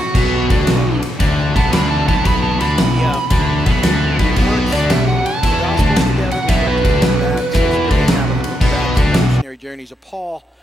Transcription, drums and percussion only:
0.15 kick, crash
0.50 kick, ride
0.67 snare, ride
1.03 ride
1.20 kick, ride
1.56 kick, snare, ride
1.73 snare, ride
2.08 kick, ride
2.25 kick, ride
2.61 ride
2.78 snare, ride
3.13 ride
3.30 kick, ride
3.66 kick, ride
3.83 snare, ride
4.19 kick, ride
4.36 kick, crash
4.72 ride
4.90 snare, ride
5.26 ride
5.43 kick, ride
5.79 kick, ride
5.96 snare, ride
6.31 ride
6.49 kick, ride
6.85 kick, ride
7.02 snare, ride
7.37 ride
7.55 kick, ride
7.91 kick, ride
8.08 snare, ride
8.44 ride
8.61 kick, crash
8.97 kick, ride
9.14 snare, ride

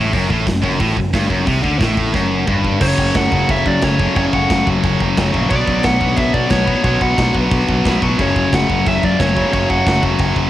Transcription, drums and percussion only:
0.13 kick, open hi-hat
0.30 kick
0.47 kick, snare, open hi-hat
0.64 kick
0.80 kick, open hi-hat
0.97 kick
1.14 kick, snare, open hi-hat
1.30 kick
1.47 kick, open hi-hat
1.64 kick
1.81 kick, snare, open hi-hat
1.97 kick
2.14 kick, snare
2.47 kick, mid tom
2.65 kick
2.81 kick, crash
2.98 kick
3.14 kick, snare, crash
3.32 kick
3.49 kick, crash
3.66 kick
3.82 kick, snare, crash
4.00 kick
4.16 kick, crash
4.33 kick
4.50 kick, snare, crash
4.67 kick
4.84 kick, crash
5.00 kick
5.17 kick, snare, crash
5.34 kick
5.50 kick, crash
5.68 kick
5.83 kick, snare, crash
6.01 kick
6.17 kick, crash
6.34 kick
6.50 kick, snare, crash
6.68 kick
6.84 kick, crash
7.01 kick
7.18 kick, snare, crash
7.35 kick
7.51 kick, crash
7.69 kick
7.85 kick, snare, crash
8.02 kick
8.19 kick, crash
8.36 kick
8.53 kick, snare, crash
8.70 kick
8.87 kick, crash
9.03 kick
9.20 kick, snare, crash
9.37 kick
9.53 kick, crash
9.70 kick
9.87 kick, snare, crash
10.03 kick
10.19 kick, crash
10.36 kick

